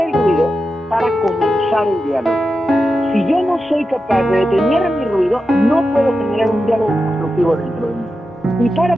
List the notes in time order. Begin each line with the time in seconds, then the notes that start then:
Already playing: E2 F#4 G#4 E5 F#5
0.13 E2 G#4
1.00 A4
1.41 G#4 B4
2.26 E4
2.69 C#4 E5 A5
4.11 C#2 A#3
4.58 D#4
5.49 C#4 B4
5.95 A#3
6.41 G#3
6.88 D#3 F#5 G#5
7.38 F3
8.44 B1 F#3